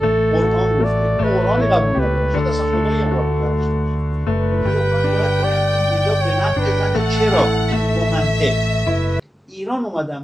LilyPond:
<<
  \new Staff \with { instrumentName = "Violin section" } { \time 6/8 \key d \major \tempo 4. = 52 r2. | r2. | g''2. | fis''4 e''2 | }
  \new Staff \with { instrumentName = "Flugelhorn" } { \time 6/8 \key d \major a'4 d''8 b'8 cis''8 b'8 | a'2 r8 b'8~ | b'4 d''4 cis''8 b'8 | a'4. r4 b'8 | }
  \new Staff \with { instrumentName = "Upright piano" } { \time 6/8 \key d \major a8 fis'8 a8 a8 e'8 g'8 | d8 a8 fis'4. a8 | g8 d'8 g'4. d'8 | a8 e'8 a4. e'8 | }
  \new Staff \with { instrumentName = "Fingered electric bass" } { \clef bass \time 6/8 \key d \major a,,4. a,,4 cis,8 | d,2~ d,8 fis,,8 | g,,2~ g,,8 g,,8 | a,,2~ a,,8 fis,,8 | }
>>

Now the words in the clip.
قرآن گفته. قرآنی قبول ندارن. شاید اصلا خدایی هم قبول نداشته باشه اونجا من باید بگم این حجاب به نفع زنه. چرا؟ با منطق. ایران اومدم.